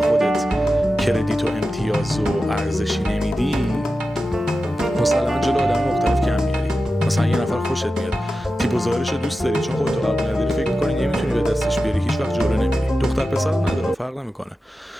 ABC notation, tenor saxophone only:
X:1
M:4/4
L:1/8
Q:1/4=189
K:Fmix
V:1 name="Tenor saxophone"
A, D2 A,4 z | z8 | z8 | z3 A,2 z B, B, |
C D2 D4 z | z8 | z8 | [K:F] z8 |
z8 | z8 | z8 |]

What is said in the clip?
خودت کردیت و امتیاز و ارزشی نمیدی مسلما جلو آدمی مختلف کم میاری. مثلا یه نفر خوشت میاد. تیپ و ظاهرش رو دوست داری چون خودت رو قبول نداری فکر می‌کنی نمی‌تونی به دستش بیاری هیچ وقت جلو نمیری. دختر پسرم نداره فرق نمی‌کنه.